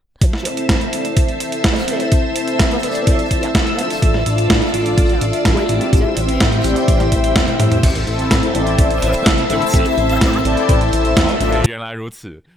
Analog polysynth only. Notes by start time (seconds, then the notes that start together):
0.45 C4 E4 A4 E5
0.93 C4 E4 A4 D5
1.40 C4 E4 A4 E5
1.88 C4 E4 A4 E5
2.36 C4 E4 A4 E5
2.83 C4 E4 A4 D5
3.31 C4 E4 A4 E5
3.79 D4 F4 A4 E5
4.26 D4 F4 A4 E5
4.74 D4 F4 A4 D5
5.21 D4 F4 A4 E5
5.69 C4 E4 G4 E5
6.17 C4 E4 G4 E5
6.64 C4 E4 G4 D5
7.12 C4 E4 G4 E5
7.60 C4 E4 G4 E5
8.07 C4 E4 A4 E5
8.55 C4 E4 A4 D5
9.02 C4 E4 A4 E5
9.50 C4 E4 A4 E5
9.98 C4 E4 A4 E5
10.45 C4 E4 A4 D5
10.93 C4 E4 A4 E5
11.40 D4 F4 A4 E5